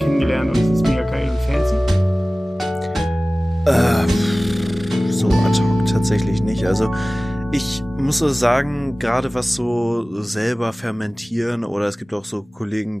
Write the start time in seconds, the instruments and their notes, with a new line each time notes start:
Already playing: upright bass D2, tine electric piano E3 A3 D4 E4 F#4 C#5 D5
0.21 upright bass C#2
0.53 upright bass A1, tine electric piano E3 A3 D4 F#4, snare
0.85 upright bass B1, tine electric piano A4 E5, brush sweep, snare
1.54 tine electric piano F#4 D5
1.88 upright bass F#2, snare, hi-hat pedal
2.60 tine electric piano A4 F#5, snare
2.95 upright bass E2, tine electric piano B4 G#5, brush sweep, snare
3.73 tine electric piano F#3 B3 E4 G#4
4.08 upright bass G#2, snare, hi-hat pedal
4.91 tine electric piano B2 F#3 B3 E4 A4, snare
5.20 tine electric piano A2
5.26 tine electric piano F#3, kick, crash
5.30 upright bass A1, tine electric piano B3 A5
5.39 tine electric piano C#4
5.45 tine electric piano A4
6.58 tine electric piano C#5
6.66 tine electric piano F#5
6.74 tine electric piano A5
6.84 tine electric piano C#6
6.93 tine electric piano F#6